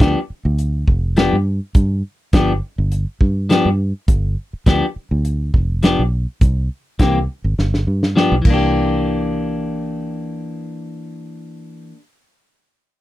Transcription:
0.00 fingered electric bass D2, clean electric guitar F3 B3 D4 G4, kick, snare, closed hi-hat
0.30 muted fingered electric bass stroke
0.45 fingered electric bass D2
0.59 closed hi-hat
0.88 fingered electric bass F1, kick
1.17 clean electric guitar F3 B3 D4 G4, snare, closed hi-hat
1.33 fingered electric bass G2
1.75 fingered electric bass G2, kick, closed hi-hat
2.33 fingered electric bass G1, clean electric guitar F3 B3 D4 G4, kick, snare, closed hi-hat
2.78 fingered electric bass G1
2.92 closed hi-hat
3.21 fingered electric bass G2, kick
3.49 clean electric guitar F3 B3 D4 G4, snare, closed hi-hat
3.65 fingered electric bass G2
4.08 fingered electric bass G1, kick, closed hi-hat
4.53 muted fingered electric bass stroke
4.66 fingered electric bass D2, clean electric guitar F3 B3 D4 G4, kick, snare, closed hi-hat
4.96 muted fingered electric bass stroke
5.11 fingered electric bass D2
5.25 closed hi-hat
5.54 fingered electric bass F1, kick
5.83 clean electric guitar F3 B3 D4 G4, snare, closed hi-hat
5.99 fingered electric bass B1
6.41 fingered electric bass C2, kick, closed hi-hat
6.99 fingered electric bass C2, clean electric guitar E3 A#3 C4 G4, kick, snare, closed hi-hat
7.44 fingered electric bass G#1
7.58 fingered electric bass G1, snare
7.74 snare
7.87 fingered electric bass G2
8.03 snare
8.16 clean electric guitar F3 B3 D4 G4, snare
8.32 fingered electric bass B1
8.42 fingered electric bass C2, clean electric guitar E3, kick, crash
8.46 clean electric guitar A#3 D4
8.54 clean electric guitar G4

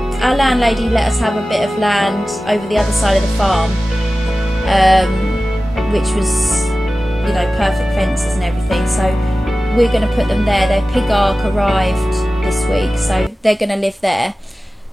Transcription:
Already playing: sub bass E1, clean electric guitar E2 B3 F#4, grand piano F#3 B3 E4 G#4, lead electric guitar F#4, string section B4 F#5 G#5 E6
0.11 clean electric guitar G#3
0.15 lead electric guitar G#4
0.21 lead electric guitar A4
0.28 sub bass E1, clean electric guitar B3, lead electric guitar G#4
0.46 grand piano F#3 B3 E4 G#4, clean electric guitar G#3
0.51 lead electric guitar B4
0.67 clean electric guitar F#4
0.86 sub bass B1, clean electric guitar B3
1.04 clean electric guitar F#4, lead electric guitar G#4
1.23 clean electric guitar E2, grand piano F#3 B3 E4 G#4
1.43 clean electric guitar B3
1.62 clean electric guitar G#3
1.81 clean electric guitar B3
2.00 grand piano F#3 B3 E4 A4, clean electric guitar G#3
2.08 grand piano B4
2.19 clean electric guitar F#4
2.38 clean electric guitar B3
2.58 clean electric guitar F#4
2.76 sub bass A1, clean electric guitar A2, grand piano A2 A3 C#4 E4 B4, string section B4 E5 A5 C#6, downlifter
2.96 clean electric guitar B3
3.15 clean electric guitar E4
3.34 clean electric guitar C#4
3.51 sub bass A1, clean electric guitar E3, grand piano A3 C#4 E4 B4, lead electric guitar A4
3.71 clean electric guitar E4
3.90 clean electric guitar C#4, lead electric guitar B4
4.08 clean electric guitar B3
4.26 grand piano A3 C#4 E4 B4
4.45 clean electric guitar B3
4.63 sub bass A1, grand piano A3 C#4 E4 B4, clean electric guitar E4, lead electric guitar C#5
4.83 clean electric guitar C#4
5.02 sub bass G#1, clean electric guitar E3, grand piano A3 C#4 E4 B4, lead electric guitar A4
5.20 clean electric guitar E4
5.38 sub bass G#1, clean electric guitar C#4
5.57 clean electric guitar B3
5.75 sub bass A1, clean electric guitar A2, grand piano A2 F#3 D4 E4 A4, lead electric guitar F#4, string section A4 F#5
5.94 clean electric guitar A3
6.13 clean electric guitar E4
6.32 clean electric guitar D4
6.49 sub bass A1, grand piano F#3 D4 E4 A4, clean electric guitar F#3, lead electric guitar A4
6.69 clean electric guitar E4
6.88 clean electric guitar D4, lead electric guitar B4
7.06 clean electric guitar A3
7.23 clean electric guitar A2, grand piano F#3 D4 E4 A4, lead electric guitar C#5
7.43 clean electric guitar A3
7.61 sub bass A1, grand piano F#3 D4 E4 F#4, clean electric guitar E4, lead electric guitar D5
7.80 clean electric guitar D4
7.97 grand piano F#3 D4 E4 F#4, clean electric guitar F#3
8.17 clean electric guitar E4
8.35 clean electric guitar D4
8.53 clean electric guitar A3
8.70 sub bass A1, grand piano A2 F#3 B3 D4 B4, clean electric guitar A2, string section D4 B4
8.90 clean electric guitar B3
9.09 clean electric guitar F#4
9.28 clean electric guitar D4
9.44 sub bass A1, clean electric guitar D3, grand piano F#3 B3 D4 G4, lead electric guitar A4
9.53 grand piano F#4
9.64 clean electric guitar F#4
9.82 clean electric guitar D4, lead electric guitar B4
10.01 clean electric guitar B3
10.19 grand piano F#3 B3 D4 B4
10.39 clean electric guitar B3
10.57 sub bass A1, grand piano F#3 B3 D4 B4, clean electric guitar F#4, lead electric guitar C#5
10.75 clean electric guitar D4
10.93 sub bass G#1, clean electric guitar D3, grand piano F#3 B3 D4 A4, lead electric guitar B4
11.12 clean electric guitar F#4
11.30 sub bass G#1, clean electric guitar D4
11.50 clean electric guitar B3
11.67 sub bass A1, grand piano A2 F#3 D4 E4 A4, clean electric guitar A2, string section A3 E5, lead electric guitar F#4
11.87 clean electric guitar A3
12.06 clean electric guitar E4
12.25 clean electric guitar D4
12.43 grand piano F#3 D4 E4 F#4, clean electric guitar F#3, lead electric guitar A4
12.63 clean electric guitar E4
12.81 clean electric guitar D4, lead electric guitar B4
13.01 clean electric guitar A3
13.16 clean electric guitar A2, grand piano F#3 D4 E4 B4, lead electric guitar A4

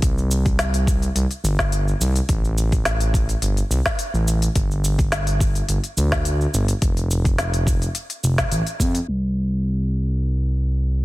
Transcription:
0.02 analog synth bass C2, kick, open hi-hat, shaker
0.18 shaker
0.31 shaker
0.46 kick, open hi-hat, shaker
0.59 snare, open hi-hat, shaker
0.74 open hi-hat, shaker
0.87 kick, shaker
1.02 open hi-hat, shaker
1.16 analog synth bass C2, open hi-hat, shaker
1.31 open hi-hat, shaker
1.44 analog synth bass G1, shaker
1.59 kick, snare, shaker
1.72 open hi-hat, shaker
1.88 shaker
2.00 analog synth bass C2, shaker
2.16 open hi-hat, shaker
2.29 analog synth bass A1, kick, open hi-hat, shaker
2.45 shaker
2.58 shaker
2.72 kick, open hi-hat, shaker
2.85 snare, open hi-hat, shaker
3.00 open hi-hat, shaker
3.14 kick, shaker
3.29 open hi-hat, shaker
3.42 analog synth bass G1, open hi-hat, shaker
3.57 open hi-hat, shaker
3.70 analog synth bass C2, shaker
3.86 kick, snare, shaker
3.99 open hi-hat, shaker
4.14 analog synth bass A1, shaker
4.28 shaker
4.42 open hi-hat, shaker
4.55 analog synth bass G1, kick, open hi-hat, shaker
4.71 shaker
4.84 shaker
4.99 kick, open hi-hat, shaker
5.12 snare, open hi-hat, shaker
5.27 open hi-hat, shaker
5.40 kick, shaker
5.55 open hi-hat, shaker
5.69 analog synth bass G1, open hi-hat, shaker
5.84 open hi-hat, shaker
5.97 analog synth bass D2, shaker
6.12 kick, snare, shaker
6.25 open hi-hat, shaker
6.41 shaker
6.54 analog synth bass G1, shaker
6.68 open hi-hat, shaker
6.82 analog synth bass F1, kick, open hi-hat, shaker
6.97 open hi-hat, shaker
7.11 shaker
7.25 kick, open hi-hat, shaker
7.38 snare, open hi-hat, shaker
7.54 open hi-hat, shaker
7.67 kick, shaker
7.82 open hi-hat, shaker
7.95 open hi-hat, shaker
8.10 open hi-hat, shaker
8.24 analog synth bass F1, shaker
8.38 kick, snare, open hi-hat, shaker
8.52 analog synth bass A1, open hi-hat, shaker
8.67 open hi-hat, shaker
8.80 analog synth bass F2, kick, shaker
8.95 open hi-hat, shaker
9.08 analog synth bass C2
9.24 shaker
9.37 shaker
9.52 shaker
9.65 shaker
9.80 shaker
9.93 shaker
10.08 shaker
10.22 shaker
10.37 shaker
10.50 shaker
10.65 shaker
10.78 shaker
10.93 shaker

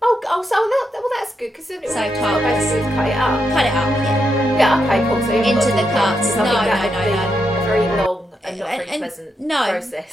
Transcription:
1.86 double bass section G#1, cello section D#4, viola section G#4 C5, violin section G#4 D#5 G#5
2.87 cello section C4, viola section G#4 C5, violin section A#4 D#5 G#5
3.38 violin section C5
3.89 cello section C#4
4.40 cello section C4
4.90 cello section A#3, viola section A#4 C#5, violin section C#5 F5
5.40 cello section G#3
5.88 violin section F4
6.38 cello section G3
6.86 cello section F3, violin section G#4 C#5 F5, viola section A#4 C#5
7.90 double bass section G1, cello section F4, violin section A#4 D#5, viola section A#4 C#5

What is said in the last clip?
Oh, oh, so that, well, that's good because then all So you've just got to basically do is cut it up. Cut it up, yeah. Yeah, okay, cool. So you haven't got Into to the do all that, I No, no, no, be no. A very long and not very And- and- pleasant no, process.